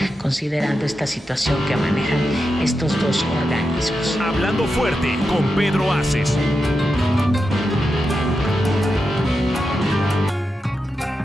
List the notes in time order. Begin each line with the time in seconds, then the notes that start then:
0.02 open hi-hat
0.59 snare, open hi-hat
1.18 open hi-hat
1.46 G1 G2 D3 G3, kick
1.61 snare
1.75 snare, open hi-hat
1.90 snare
2.03 D2 D3 A3 D4, snare
2.19 snare
2.33 E1 E2 B2 E3, open hi-hat, splash
2.62 E1 E2 B2
2.90 G1 G2 D3 G3, snare, open hi-hat
3.18 E1 E2 B2 E3
3.48 open hi-hat
3.77 A1 A2 E3 A3, kick
4.06 snare, open hi-hat
4.21 snare
4.34 G1 G2 D3 G3, kick
4.63 B1 B2 F#3 B3, open hi-hat
4.92 E1 E2 B2 E3
5.20 G1 G2 D3 G3, snare, open hi-hat
5.78 D2 D3 A3 D4, open hi-hat
6.08 kick
6.23 snare
6.36 D2 D3 A3 D4, snare, open hi-hat
6.65 kick
6.93 E1 E2 B2 E3, kick, open hi-hat
7.23 E1 E2 B2
7.50 G1 G2 D3 G3, snare, open hi-hat
7.81 E1 E2 B2 E3
8.08 open hi-hat
8.38 A1 A2 E3 A3, kick
8.53 snare
8.66 snare, open hi-hat
8.82 snare
8.95 G1 G2 D3 G3, kick
9.24 B1 B2 F#3 B3, open hi-hat
9.53 E1 E2 B2 E3
9.81 G1 G2 D3 G3, snare, open hi-hat